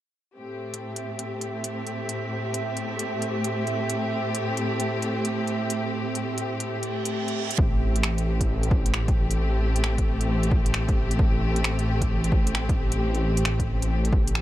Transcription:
0.36 7.54 A2 medium
0.36 7.54 A3 medium
0.36 7.54 C4 medium
0.36 7.54 G4 medium
0.36 7.60 E5 medium
0.74 closed hi-hat soft
0.96 closed hi-hat soft
1.19 closed hi-hat soft
1.41 closed hi-hat soft
1.64 closed hi-hat soft
1.87 closed hi-hat soft
2.09 closed hi-hat medium
2.54 closed hi-hat medium
2.77 closed hi-hat soft
2.99 closed hi-hat medium
3.22 closed hi-hat soft
3.44 closed hi-hat soft
3.67 closed hi-hat soft
3.90 closed hi-hat medium
4.35 closed hi-hat medium
4.57 closed hi-hat soft
4.80 closed hi-hat medium
5.02 closed hi-hat soft
5.25 closed hi-hat medium
5.47 closed hi-hat soft
5.70 closed hi-hat medium
6.15 closed hi-hat medium
6.38 closed hi-hat soft
6.60 closed hi-hat medium
6.68 reverse cymbal medium
6.83 closed hi-hat soft
7.05 closed hi-hat soft
7.28 closed hi-hat soft
7.51 closed hi-hat soft
7.58 14.41 A1 medium
7.58 14.41 A3 medium
7.58 14.41 C4 medium
7.58 14.41 G4 medium
7.58 kick loud
7.96 closed hi-hat medium
8.03 finger snap loud
8.18 closed hi-hat soft
8.41 kick medium
8.41 closed hi-hat medium
8.63 closed hi-hat soft
8.71 kick loud
8.86 closed hi-hat medium
8.94 finger snap loud
9.08 kick loud
9.08 closed hi-hat soft
9.31 closed hi-hat medium
9.76 closed hi-hat medium
9.84 finger snap loud
9.98 kick medium
9.98 closed hi-hat soft
10.21 closed hi-hat medium
10.43 closed hi-hat soft
10.51 kick loud
10.66 closed hi-hat medium
10.74 finger snap loud
10.89 kick loud
10.89 closed hi-hat soft
11.11 closed hi-hat medium
11.19 kick loud
11.56 closed hi-hat medium
11.64 finger snap loud
11.79 closed hi-hat soft
12.01 kick medium
12.01 closed hi-hat medium
12.24 closed hi-hat soft
12.32 kick loud
12.47 closed hi-hat medium
12.55 finger snap loud
12.69 kick loud
12.69 closed hi-hat soft
12.92 closed hi-hat medium
13.15 closed hi-hat soft
13.37 closed hi-hat soft
13.45 finger snap loud
13.59 kick medium
13.59 closed hi-hat soft
13.82 closed hi-hat medium
14.05 closed hi-hat soft
14.13 kick loud
14.27 closed hi-hat soft
14.35 finger snap loud

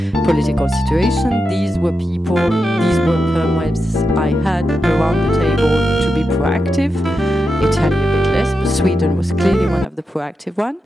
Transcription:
0.13 0.54 D2 loud
0.13 0.55 A3 medium
0.13 0.56 A#3 medium
0.13 0.56 F4 medium
0.13 0.28 A5 loud
0.29 0.43 A#5 loud
0.44 0.57 D5 medium
0.57 1.25 C2 loud
0.57 0.72 F5 medium
0.72 0.86 A5 loud
0.87 1.01 A#5 medium
1.02 1.21 A#3 medium
1.02 1.21 D4 medium
1.02 1.22 E4 medium
1.02 1.16 A5 loud
1.17 1.31 G5 medium
1.31 1.71 G2 loud
1.31 1.45 F5 loud
1.45 1.93 E5 medium
1.74 2.42 F2 medium
2.25 2.62 A3 medium
2.25 2.62 C4 medium
2.25 2.62 D4 medium
2.25 2.62 G4 medium
2.34 2.47 F3 medium
2.34 2.48 F4 medium
2.48 2.89 A2 medium
2.48 2.65 A3 medium
2.48 2.65 A4 medium
2.64 2.79 G3 medium
2.64 2.80 G4 medium
2.77 3.08 F3 medium
2.77 2.88 A3 medium
2.77 2.88 C4 medium
2.77 2.88 D4 medium
2.77 3.09 F4 medium
2.77 2.88 G4 medium
2.91 3.59 E2 medium
2.91 3.07 A3 medium
2.91 3.07 C4 medium
2.91 3.08 D4 medium
2.91 3.08 F4 medium
3.06 3.65 E3 medium
3.06 3.66 E4 medium
3.14 3.21 A3 medium
3.14 3.21 C4 medium
3.14 3.22 D4 medium
3.14 3.22 G4 medium
3.43 3.79 A#3 medium
3.43 3.79 D4 medium
3.43 3.79 F#4 medium
3.43 3.79 G4 medium
3.65 4.06 A1 medium
3.94 4.04 A#3 medium
3.94 4.05 C#4 medium
3.94 4.05 E4 medium
3.94 4.05 G4 loud
4.08 4.77 D2 loud
4.08 4.24 A#3 medium
4.08 4.24 C#4 medium
4.08 4.24 E4 medium
4.08 4.25 G4 loud
4.31 4.39 A#3 medium
4.31 4.39 C#4 medium
4.31 4.39 E4 medium
4.31 4.39 A#4 medium
4.60 4.96 C4 medium
4.60 4.97 E4 medium
4.60 4.97 F4 medium
4.60 4.97 G4 medium
4.68 4.75 D3 medium
4.68 4.75 D4 medium
4.82 5.23 A1 medium
4.82 5.14 F3 medium
4.82 5.15 F4 medium
5.11 5.29 G3 medium
5.11 5.22 C4 medium
5.11 5.22 E4 medium
5.11 5.22 F4 medium
5.11 5.22 G4 medium
5.11 5.31 G4 medium
5.26 5.94 G1 medium
5.26 5.43 A3 medium
5.26 5.42 C4 medium
5.26 5.42 E4 medium
5.26 5.42 F4 medium
5.26 5.42 G4 medium
5.26 5.45 A4 loud
5.42 5.56 G3 medium
5.42 5.57 G4 medium
5.48 5.56 C4 medium
5.48 5.56 E4 medium
5.48 5.56 F4 medium
5.48 5.56 G4 medium
5.57 6.41 A#3 medium
5.57 6.41 A#4 loud
5.77 6.14 A#3 medium
5.77 6.14 D4 medium
5.77 6.14 F4 medium
5.77 6.14 A#4 medium
6.00 6.41 C2 medium
6.29 6.39 C#4 medium
6.29 6.39 E4 medium
6.29 6.40 G4 medium
6.29 6.40 A#4 loud
6.43 7.12 F2 medium
6.43 6.59 C#4 medium
6.43 6.59 E4 medium
6.43 6.59 G4 medium
6.43 6.60 A#4 loud
6.65 6.73 C#4 medium
6.65 6.73 E4 medium
6.65 6.74 G4 medium
6.65 6.74 C#5 medium
6.94 7.31 C4 medium
6.94 7.31 E4 medium
6.94 7.31 G4 medium
6.94 7.32 A4 medium
7.04 7.17 E3 medium
7.04 7.18 E4 medium
7.17 7.58 D2 medium
7.17 7.49 G3 medium
7.17 7.49 G4 medium
7.46 7.61 A3 medium
7.46 7.57 C4 medium
7.46 7.57 E4 medium
7.46 7.57 F4 medium
7.46 7.57 A4 medium
7.46 7.62 A4 loud
7.61 8.29 G1 medium
7.61 7.76 A3 medium
7.61 7.77 C4 medium
7.61 7.77 E4 medium
7.61 7.77 F4 medium
7.61 7.77 A4 medium
7.61 7.76 A4 loud
7.77 7.90 F3 medium
7.77 7.90 F4 medium
7.83 7.91 C4 medium
7.83 7.91 E4 medium
7.83 7.91 F4 medium
7.83 7.91 C5 medium
7.91 8.75 G3 medium
7.91 8.75 G4 loud
8.12 8.49 A#3 medium
8.12 8.49 D4 medium
8.12 8.49 F4 medium
8.12 8.49 A4 medium
8.34 8.76 C2 medium
8.64 8.75 A#3 medium
8.64 8.75 D4 medium
8.64 8.75 E4 medium
8.64 8.75 G4 loud
8.78 9.47 F2 loud
8.78 8.94 A#3 medium
8.78 8.94 D4 medium
8.78 8.95 E4 medium
8.78 8.95 G4 loud
9.00 9.08 A#3 medium
9.00 9.08 D4 medium
9.00 9.09 E4 medium
9.00 9.09 G4 medium
9.29 9.66 A3 medium
9.29 9.66 C4 medium
9.29 9.66 D4 medium
9.29 9.66 G4 medium
9.39 9.55 F3 medium
9.39 9.55 F4 medium
9.52 9.85 C2 medium
9.52 9.70 A3 medium
9.52 9.70 A4 medium
9.68 9.84 F3 medium
9.68 9.84 F4 medium
9.81 9.85 A3 medium
9.81 9.85 C4 medium

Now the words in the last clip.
political situation. These were people, these were perm reps I had around the table to be proactive. Italy a bit less, but Sweden was clearly one of the proactive one.